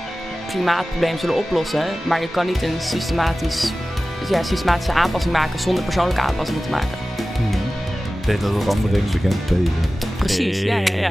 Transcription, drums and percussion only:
2.55 kick loud
2.55 crash medium
2.91 snare loud
2.91 open hi-hat medium
3.09 kick medium
3.27 kick loud
3.27 open hi-hat medium
3.44 kick medium
3.62 snare loud
3.62 open hi-hat medium
3.97 kick loud
3.97 open hi-hat medium
4.33 snare loud
4.33 open hi-hat medium
4.50 kick medium
4.68 kick loud
4.68 open hi-hat medium
4.86 kick medium
5.04 snare loud
5.04 open hi-hat medium
5.22 kick loud
5.40 open hi-hat medium
5.75 snare loud
5.75 open hi-hat medium
5.93 kick medium
6.11 kick loud
6.11 open hi-hat medium
6.29 kick medium
6.47 snare loud
6.47 open hi-hat medium
6.82 kick loud
6.82 open hi-hat medium
7.17 snare loud
7.17 open hi-hat medium
7.36 kick medium
7.53 kick loud
7.53 snare medium
7.70 high tom medium
7.87 mid tom loud
8.05 floor tom loud
8.23 kick loud
8.23 crash medium
8.42 crash medium
8.60 snare loud
8.60 crash medium
8.77 kick medium
8.77 crash medium
8.95 kick loud
8.95 crash medium
9.13 kick medium
9.13 crash medium
9.30 snare loud
9.30 crash medium
9.48 kick medium
9.48 crash medium
9.66 kick loud
9.66 crash medium
9.84 kick medium
9.84 crash medium
10.01 snare loud
10.01 crash medium
10.19 kick medium
10.19 crash medium

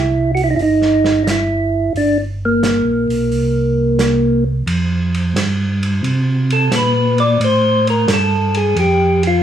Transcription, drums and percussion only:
0.37 open hi-hat soft
0.59 open hi-hat soft
0.82 snare soft
1.04 snare soft
1.27 snare medium
1.27 closed hi-hat medium
1.96 open hi-hat soft
2.63 snare medium
2.63 closed hi-hat soft
3.10 open hi-hat soft
3.32 open hi-hat soft
3.99 snare medium
3.99 closed hi-hat medium
4.67 ride medium
5.14 ride soft
5.36 snare medium
5.36 hi-hat pedal medium
5.36 ride medium
5.83 ride soft
6.04 ride medium
6.50 ride medium
6.72 snare medium
6.72 hi-hat pedal medium
6.72 ride medium
7.18 ride soft
7.41 ride medium
7.87 ride soft
8.08 snare medium
8.08 hi-hat pedal medium
8.08 ride medium
8.54 ride medium
8.77 ride medium
9.23 ride medium

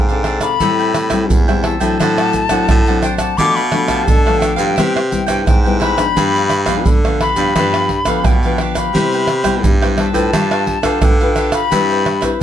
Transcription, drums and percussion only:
0.09 pandeiro soft
0.09 shaker soft
0.24 pandeiro medium
0.24 tamborim medium
0.41 pandeiro medium
0.41 tamborim medium
0.41 shaker medium
0.41 surdo soft
0.60 pandeiro medium
0.60 shaker medium
0.60 surdo medium
0.79 pandeiro soft
0.79 shaker soft
0.94 pandeiro medium
0.94 tamborim medium
0.94 shaker medium
1.10 pandeiro medium
1.10 tamborim medium
1.10 shaker medium
1.10 surdo soft
1.30 pandeiro medium
1.30 shaker medium
1.30 surdo loud
1.49 pandeiro soft
1.49 tamborim medium
1.49 shaker soft
1.64 pandeiro medium
1.64 tamborim medium
1.81 pandeiro medium
1.81 shaker medium
1.81 surdo soft
2.00 pandeiro medium
2.00 tamborim medium
2.00 shaker medium
2.00 surdo medium
2.18 pandeiro soft
2.18 tamborim medium
2.18 shaker soft
2.33 pandeiro medium
2.33 shaker medium
2.33 surdo soft
2.49 pandeiro medium
2.49 tamborim medium
2.49 shaker medium
2.49 surdo soft
2.69 pandeiro medium
2.69 tamborim medium
2.69 shaker medium
2.69 surdo loud
2.86 pandeiro soft
2.86 shaker soft
3.02 pandeiro medium
3.02 tamborim medium
3.02 shaker medium
3.18 pandeiro medium
3.18 tamborim medium
3.18 shaker medium
3.18 surdo soft
3.38 pandeiro medium
3.38 shaker medium
3.38 surdo medium
3.57 pandeiro soft
3.57 shaker soft
3.72 pandeiro medium
3.72 tamborim medium
3.88 pandeiro medium
3.88 tamborim medium
3.88 shaker medium
3.88 surdo soft
4.08 pandeiro medium
4.08 shaker medium
4.08 surdo loud
4.27 pandeiro soft
4.27 tamborim medium
4.27 shaker soft
4.42 pandeiro medium
4.42 tamborim medium
4.42 shaker medium
4.58 pandeiro medium
4.58 shaker medium
4.58 surdo soft
4.78 pandeiro medium
4.78 tamborim medium
4.78 shaker medium
4.78 surdo medium
4.96 pandeiro soft
4.96 tamborim medium
4.96 shaker soft
5.12 pandeiro medium
5.12 shaker medium
5.12 surdo soft
5.28 pandeiro medium
5.28 tamborim medium
5.28 shaker medium
5.28 surdo soft
5.47 pandeiro medium
5.47 tamborim medium
5.47 shaker medium
5.47 surdo loud
5.66 pandeiro soft
5.66 shaker soft
5.82 pandeiro soft
5.82 tamborim medium
5.98 pandeiro medium
5.98 tamborim medium
5.98 shaker medium
5.98 surdo soft
6.17 pandeiro medium
6.17 shaker medium
6.17 surdo medium
6.35 pandeiro soft
6.35 shaker soft
6.50 pandeiro medium
6.50 tamborim medium
6.50 shaker medium
6.66 pandeiro medium
6.66 tamborim medium
6.66 shaker medium
6.66 surdo soft
6.86 pandeiro medium
6.86 shaker medium
6.86 surdo loud
7.05 pandeiro soft
7.05 tamborim medium
7.05 shaker soft
7.21 pandeiro medium
7.21 tamborim medium
7.36 pandeiro medium
7.36 shaker medium
7.36 surdo soft
7.56 pandeiro medium
7.56 tamborim medium
7.56 shaker medium
7.56 surdo medium
7.74 pandeiro soft
7.74 tamborim medium
7.74 shaker soft
7.89 pandeiro medium
7.89 surdo soft
8.05 pandeiro medium
8.05 tamborim medium
8.05 shaker medium
8.05 surdo soft
8.25 pandeiro medium
8.25 tamborim medium
8.25 shaker medium
8.25 surdo loud
8.43 pandeiro soft
8.43 shaker soft
8.58 pandeiro medium
8.58 tamborim medium
8.75 pandeiro medium
8.75 tamborim medium
8.75 shaker medium
8.75 surdo soft
8.95 pandeiro medium
8.95 shaker medium
8.95 surdo medium
9.12 pandeiro soft
9.12 shaker soft
9.27 pandeiro medium
9.27 tamborim medium
9.44 pandeiro medium
9.44 tamborim medium
9.44 shaker medium
9.44 surdo soft
9.64 pandeiro medium
9.64 shaker medium
9.64 surdo loud
9.82 pandeiro soft
9.82 tamborim medium
9.82 shaker soft
9.98 pandeiro medium
9.98 tamborim medium
10.15 pandeiro medium
10.15 shaker medium
10.15 surdo soft
10.33 pandeiro medium
10.33 tamborim medium
10.33 shaker medium
10.33 surdo medium
10.51 pandeiro soft
10.51 tamborim medium
10.51 shaker soft
10.67 pandeiro medium
10.67 surdo soft
10.83 pandeiro medium
10.83 tamborim medium
10.83 shaker medium
10.83 surdo soft
11.02 pandeiro medium
11.02 tamborim medium
11.02 shaker medium
11.02 surdo loud
11.20 pandeiro soft
11.20 shaker soft
11.36 pandeiro medium
11.36 tamborim medium
11.36 shaker medium
11.52 pandeiro medium
11.52 tamborim medium
11.52 shaker medium
11.52 surdo soft
11.72 pandeiro medium
11.72 shaker medium
11.72 surdo medium
11.91 pandeiro soft
11.91 shaker soft
12.06 pandeiro medium
12.06 tamborim medium
12.22 pandeiro medium
12.22 tamborim medium
12.22 shaker medium
12.22 surdo soft

